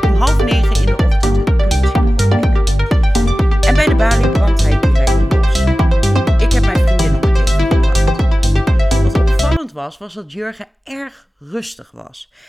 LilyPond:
<<
  \new Staff \with { instrumentName = "Synth pluck" } { \time 4/4 \key c \mixolydian \tempo 4 = 125 g'16 r16 bes'16 d''16 g''16 g'16 r16 bes'16 d''16 g''16 g'16 r16 bes'16 d''16 g''16 g'16 | g'16 r16 bes'16 d''16 g''16 g'16 r16 bes'16 d''16 g''16 g'16 d'''16 g'16 g'16 d''16 d''16 | e'16 c''16 g'16 c''16 e''16 e'16 r16 g'16 c''16 e''16 e'16 r16 g'16 c''16 e''16 e'16 | e'16 c''16 g'16 c''16 e''16 e'16 r16 g'16 c''16 e''16 e'16 r16 g'16 c''16 e''16 e'16 |
e'16 c''16 g'16 c''16 e''16 e'16 r16 g'16 c''16 e''16 e'16 r16 g'16 c''16 e''16 e'16 | }
  \new Staff \with { instrumentName = "Synth stab" } { \time 4/4 \key c \mixolydian <d bes g'>8. <d bes g'>4.~ <d bes g'>16 <d bes g'>4. | <d bes g'>8. <d bes g'>4.~ <d bes g'>16 <d bes g'>4. | <e c' g'>8. <e c' g'>4.~ <e c' g'>16 <e c' g'>4. | <e c' g'>8. <e c' g'>4.~ <e c' g'>16 <e c' g'>4. |
<e c' g'>8. <e c' g'>4.~ <e c' g'>16 <e c' g'>4. | }
  \new Staff \with { instrumentName = "Detuned saw bass" } { \clef bass \time 4/4 \key c \mixolydian r8 g,,8 r8 g,,8 r8 g,,8 r8 c,8 | r8 g,8 r8 g,,8 r8 f,,8 r8 g,,8 | r8 g,,8 r8 g,,8 r8 g,,8 r8 c,8 | r8 g,8 r8 g,,8 r8 g,,8 r8 g,,8 |
r8 g,,8 r8 g,,8 r8 g,,8 r8 c,8 | }
  \new DrumStaff \with { instrumentName = "Drums" } \drummode { \time 4/4 bd8 hho8 bd8 hho8 bd8 hho8 bd8 hho8 | bd8 hho8 bd8 hho8 bd8 hho8 bd8 hho8 | bd8 hho8 bd8 hho8 bd8 hho8 bd8 hho8 | bd8 hho8 bd8 hho8 bd8 hho8 bd8 hho8 |
bd8 hho8 bd8 hho8 bd8 hho8 bd8 hho8 | }
>>